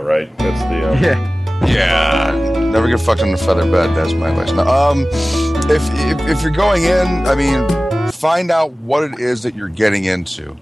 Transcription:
0.38 sub bass B1, nylon-string guitar B2 D3 A3 B3 F#4, cuban tres D4
0.60 nylon-string guitar A3 B3 F#4, cuban tres F#4
0.81 nylon-string guitar B2 D3 A3 B3 F#4
1.03 sub bass F#2, nylon-string guitar A3 B3 F#4, cuban tres D4
1.25 muted nylon-string guitar stroke
1.47 cuban tres A4
1.67 sub bass A1, nylon-string guitar B2 D3 A3 B3 F#4
1.89 nylon-string guitar A3 B3 F#4, cuban tres C#5
2.10 nylon-string guitar E3 G#3 C#4 E4, cuban tres C#4
2.32 nylon-string guitar G#3 C#4 E4
2.53 nylon-string guitar E3 G#3 C#4 E4, cuban tres E4
2.75 sub bass E2, nylon-string guitar G#3 C#4 E4, cuban tres G#4
2.97 muted nylon-string guitar stroke
3.19 cuban tres C#4
3.39 sub bass E2, nylon-string guitar E3 G#3 C#4 E4
3.61 nylon-string guitar G#3 C#4 E4, cuban tres B4
3.82 nylon-string guitar B2 D3 G#3 B3 E4, cuban tres D4
4.04 nylon-string guitar G#3 B3 E4, cuban tres G#4
4.26 nylon-string guitar B2 D3 G#3 B3 E4
4.47 sub bass E2, nylon-string guitar G#3 B3 E4, cuban tres D4
4.69 muted nylon-string guitar stroke
4.90 cuban tres B4
5.11 sub bass D2, nylon-string guitar B2 D3 G#3 B3 E4
5.33 nylon-string guitar G#3 B3 E4, cuban tres D5
5.55 nylon-string guitar D3 A3 C#4 F#4, cuban tres D4
5.76 nylon-string guitar A3 C#4 F#4
5.97 nylon-string guitar D3 A3 C#4 F#4, cuban tres F#4
6.19 sub bass A1, nylon-string guitar A3 C#4 F#4, cuban tres A4
6.40 muted nylon-string guitar stroke
6.62 cuban tres D4
6.83 sub bass A1, nylon-string guitar D3 A3 C#4 F#4, muted trumpet F#4
7.04 nylon-string guitar A3 C#4 F#4, cuban tres G#4
7.26 muted trumpet A4, high bongo, high conga, maracas
7.47 cuban tres C#5, high bongo, high conga, maracas
7.69 muted trumpet G#4, high bongo, high conga, maracas
7.90 sub bass A2, cuban tres E4, muted trumpet F#4, maracas

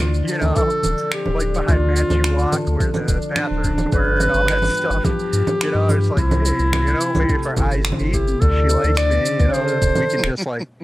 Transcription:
Already playing: sub bass D2, harp D3 C4 E4 A4, clarinet F4
0.00 harp D4, finger snap, low conga, shaker
0.14 shaker
0.28 harp A4, shaker
0.42 sub bass D2, low conga, shaker
0.56 harp F3, clarinet A4, kick, shaker
0.70 shaker
0.83 sub bass D1, harp D4, low conga, shaker
0.98 shaker
1.12 harp C4, clarinet G4, finger snap, shaker
1.26 sub bass D1, low conga
1.40 harp D4, shaker
1.54 shaker
1.68 sub bass D2, harp D3, clarinet F4, kick, low conga, shaker
1.96 harp C4, shaker
2.10 sub bass D2, low conga, shaker
2.24 harp D4, finger snap, shaker
2.39 shaker
2.52 harp A4, low conga, shaker
2.67 sub bass D2, shaker
2.80 harp F3, kick, shaker
2.94 low conga, shaker
3.08 sub bass D1, harp D4, kick, shaker
3.22 shaker
3.36 harp C4, clarinet D4, finger snap, low conga, shaker
3.51 sub bass D1
3.64 harp D4, kick, shaker
3.78 low conga, shaker
3.92 sub bass G1, harp G2, clarinet B4, kick, shaker
4.20 harp B3, low conga, shaker
4.34 sub bass G1, shaker
4.48 harp F4, finger snap, shaker
4.62 low conga, shaker
4.77 harp G4, shaker
4.90 sub bass G1, shaker
5.04 harp F3, clarinet G4, kick, low conga, shaker
5.19 shaker
5.33 sub bass G2, harp F4, shaker
5.47 low conga, shaker
5.61 harp B3, finger snap, shaker
5.75 sub bass G2
5.89 harp F4, low conga, shaker
6.04 shaker
6.17 sub bass C2, harp C3, clarinet E4, kick, shaker
6.31 low conga, shaker
6.45 harp C4, shaker
6.59 sub bass C2, shaker
6.73 harp E4, finger snap, low conga, shaker
6.87 shaker
7.01 harp G4, shaker
7.15 sub bass C2, low conga, shaker
7.29 harp A3, kick, shaker
7.43 shaker
7.57 sub bass G1, harp E4, kick, low conga, shaker
7.71 shaker
7.85 harp C4, finger snap, shaker
7.92 low conga
7.99 sub bass G1, shaker
8.13 harp E4, clarinet G4, kick, shaker
8.28 shaker
8.41 sub bass D2, harp D3, clarinet A4, kick, shaker
8.69 harp C4, shaker
8.84 sub bass D2, shaker
8.97 harp D4, clarinet D5, finger snap, shaker
9.11 shaker
9.26 harp C4, shaker
9.40 sub bass D2, kick, shaker
9.53 harp C4 D4 A4, clarinet C5, shaker
9.68 shaker
9.82 sub bass D1, harp A4, kick, shaker
9.96 low conga, shaker
10.10 shaker
10.24 sub bass D1, finger snap

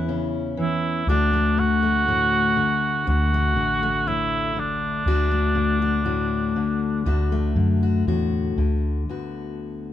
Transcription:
Already playing: fretless electric bass E2, steel-string acoustic guitar E3 B3 E4, cor anglais B4
0.08 steel-string acoustic guitar C#3 C#4
0.57 steel-string acoustic guitar E3, cor anglais E4
1.07 fretless electric bass D2, steel-string acoustic guitar D2 A3 F#4, cor anglais D4
1.33 steel-string acoustic guitar A3
1.57 steel-string acoustic guitar D3, cor anglais F#4
1.83 steel-string acoustic guitar A3
2.07 steel-string acoustic guitar A2 A3
2.57 steel-string acoustic guitar D3
3.07 steel-string acoustic guitar D2 A3, fretless electric bass D2, cor anglais F#4
3.34 steel-string acoustic guitar A3
3.56 fretless electric bass A1, steel-string acoustic guitar D3
3.83 steel-string acoustic guitar A3
4.07 steel-string acoustic guitar A2 A3, cor anglais E4
4.56 steel-string acoustic guitar D3, cor anglais D4
5.06 fretless electric bass D2, steel-string acoustic guitar D2 A3 F#4
5.32 steel-string acoustic guitar A3
5.55 steel-string acoustic guitar D3
5.82 steel-string acoustic guitar F#4
6.04 steel-string acoustic guitar A2 F#4
6.56 steel-string acoustic guitar D3
7.06 steel-string acoustic guitar D2 A3 F#4, fretless electric bass D2
7.32 steel-string acoustic guitar A3
7.56 fretless electric bass F#2, steel-string acoustic guitar D3
7.83 steel-string acoustic guitar F#4
8.07 fretless electric bass E2, steel-string acoustic guitar A2 F#4
8.58 fretless electric bass D2, steel-string acoustic guitar D3
9.09 steel-string acoustic guitar D2 B3 F#4

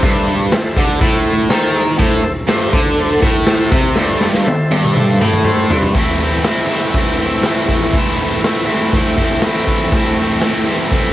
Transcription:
0.03 overdriven electric guitar G2, transistor combo organ A4 C5 E5, kick, open hi-hat
0.52 transistor combo organ A4 C5 E5, muted overdriven electric guitar stroke, snare, open hi-hat
0.77 overdriven electric guitar D3, kick
1.01 overdriven electric guitar A2, transistor combo organ A4 C5 E5, kick, open hi-hat
1.50 overdriven electric guitar D#3, transistor combo organ A4 C5 E5, snare, open hi-hat
1.98 overdriven electric guitar A2, transistor combo organ A4 C5 E5, kick, open hi-hat
2.24 muted overdriven electric guitar stroke
2.48 overdriven electric guitar G2, transistor combo organ A4 C5 E5, snare, open hi-hat
2.73 overdriven electric guitar D3, kick
2.98 transistor combo organ A4 C5 E5, open hi-hat
3.22 overdriven electric guitar A2, kick
3.45 transistor combo organ A4 C5 E5, snare, open hi-hat
3.72 overdriven electric guitar C3, kick
3.95 overdriven electric guitar G2, transistor combo organ A4 C5 E5, snare
4.21 snare
4.34 snare
4.44 transistor combo organ A4 C5 E5, muted overdriven electric guitar stroke, high tom
4.71 overdriven electric guitar G2, high tom
4.84 mid tom
4.93 transistor combo organ A4 C5 E5, mid tom
5.21 overdriven electric guitar A2, mid tom
5.33 mid tom
5.45 transistor combo organ A4 C5 E5 C6, mid tom
5.70 overdriven electric guitar G2, floor tom
5.82 floor tom
5.94 overdriven electric guitar A2 E3 A3, kick, open hi-hat
5.98 overdriven electric guitar C4 E4
6.20 overdriven electric guitar C4 E4
6.25 overdriven electric guitar A3
6.43 overdriven electric guitar E3 A3 C4, snare, open hi-hat
6.48 overdriven electric guitar E4
6.68 overdriven electric guitar E3 A3 C4 E4
6.73 overdriven electric guitar A2
6.94 overdriven electric guitar E3 A3 C4, kick, open hi-hat
6.98 overdriven electric guitar E4
7.18 overdriven electric guitar C4 E4
7.24 overdriven electric guitar A3
7.43 overdriven electric guitar A2 E3 A3, snare, open hi-hat
7.48 overdriven electric guitar C4 E4
7.67 overdriven electric guitar C4 E4, kick
7.73 overdriven electric guitar A3
7.81 snare
7.93 overdriven electric guitar A2 E3 A3, kick, open hi-hat
7.98 overdriven electric guitar C4 E4
8.07 snare
8.18 overdriven electric guitar C4 E4
8.23 overdriven electric guitar A3
8.42 overdriven electric guitar E3 A3 C4, snare, open hi-hat
8.47 overdriven electric guitar E4
8.67 overdriven electric guitar A3 C4 E4
8.71 overdriven electric guitar A2 E3
8.92 overdriven electric guitar E3 A3, kick, open hi-hat
8.96 overdriven electric guitar C4 E4
9.17 overdriven electric guitar C4 E4, kick
9.23 overdriven electric guitar A3
9.42 overdriven electric guitar A2 E3 A3, snare, open hi-hat
9.47 overdriven electric guitar C4 E4
9.67 overdriven electric guitar C4 E4, kick
9.73 overdriven electric guitar A3
9.91 overdriven electric guitar A2 E3 A3 C4, kick, open hi-hat
9.97 overdriven electric guitar E4
10.05 snare
10.17 overdriven electric guitar C4 E4
10.22 overdriven electric guitar A3
10.40 overdriven electric guitar E3 A3, snare, open hi-hat
10.44 overdriven electric guitar C4 E4
10.65 overdriven electric guitar A3 C4 E4
10.69 overdriven electric guitar A2 E3
10.90 overdriven electric guitar E3 A3 C4, kick, open hi-hat
10.95 overdriven electric guitar E4

